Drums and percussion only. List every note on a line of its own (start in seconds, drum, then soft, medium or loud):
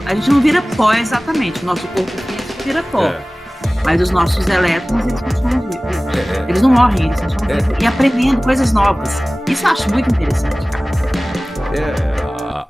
0.10 closed hi-hat medium
0.30 kick medium
0.30 snare medium
0.30 closed hi-hat medium
0.51 snare medium
0.51 closed hi-hat medium
0.72 kick medium
0.72 snare medium
0.72 closed hi-hat medium
0.93 snare medium
0.93 closed hi-hat medium
1.14 kick loud
1.14 snare medium
1.14 closed hi-hat medium
1.35 snare medium
1.35 closed hi-hat medium
1.55 kick medium
1.55 snare medium
1.55 closed hi-hat medium
1.76 snare medium
1.76 closed hi-hat medium
1.97 kick medium
1.97 snare medium
1.97 closed hi-hat medium
2.08 snare medium
2.18 snare medium
2.18 closed hi-hat soft
2.28 snare medium
2.39 kick medium
2.39 snare loud
2.39 closed hi-hat medium
2.49 snare medium
2.60 snare loud
2.60 closed hi-hat medium
2.70 snare medium
3.64 kick loud
3.64 closed hi-hat medium
3.64 crash loud
3.85 cross-stick medium
3.85 closed hi-hat medium
3.95 kick medium
4.05 closed hi-hat medium
4.26 kick loud
4.26 open hi-hat loud
4.37 cross-stick medium
4.47 snare loud
4.47 closed hi-hat medium
4.68 cross-stick medium
4.68 snare medium
4.68 closed hi-hat medium
4.89 closed hi-hat medium
4.99 cross-stick medium
5.10 closed hi-hat medium
5.30 kick loud
5.30 closed hi-hat medium
5.51 cross-stick medium
5.51 closed hi-hat medium
5.72 closed hi-hat medium
5.93 open hi-hat medium
6.14 snare loud
6.14 closed hi-hat medium
6.35 closed hi-hat medium
6.55 cross-stick medium
6.55 closed hi-hat medium
6.76 kick loud
6.76 closed hi-hat medium
6.97 kick loud
6.97 closed hi-hat medium
7.18 cross-stick medium
7.18 closed hi-hat medium
7.28 kick medium
7.39 closed hi-hat medium
7.60 kick loud
7.60 open hi-hat loud
7.70 cross-stick medium
7.80 snare loud
7.80 closed hi-hat medium
8.01 cross-stick medium
8.01 snare medium
8.01 closed hi-hat medium
8.22 closed hi-hat medium
8.33 cross-stick medium
8.43 closed hi-hat medium
8.64 kick loud
8.64 closed hi-hat medium
8.85 cross-stick medium
8.85 closed hi-hat medium
9.05 closed hi-hat medium
9.26 open hi-hat medium
9.47 snare loud
9.47 closed hi-hat medium
9.68 closed hi-hat medium
9.89 cross-stick medium
9.89 closed hi-hat medium
10.10 kick loud
10.10 closed hi-hat medium
10.30 kick loud
10.30 closed hi-hat medium
10.51 cross-stick medium
10.51 closed hi-hat medium
10.62 kick medium
10.72 closed hi-hat medium
10.93 kick loud
10.93 open hi-hat medium
11.03 cross-stick medium
11.14 snare loud
11.14 closed hi-hat medium
11.35 cross-stick medium
11.35 snare medium
11.35 closed hi-hat medium
11.55 closed hi-hat medium
11.66 cross-stick medium
11.76 closed hi-hat medium
11.97 kick loud
11.97 closed hi-hat medium
12.18 cross-stick medium
12.18 closed hi-hat medium
12.39 closed hi-hat medium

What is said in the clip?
a gente não vira pó exatamente. O nosso corpo físico vira pó. É. Mas os nossos elétrons, eles continuam vivos. É, é, eles não morrem, eles continuam é. vivos e aprendendo coisas novas. Isso eu acho muito interessante, cara. É, a,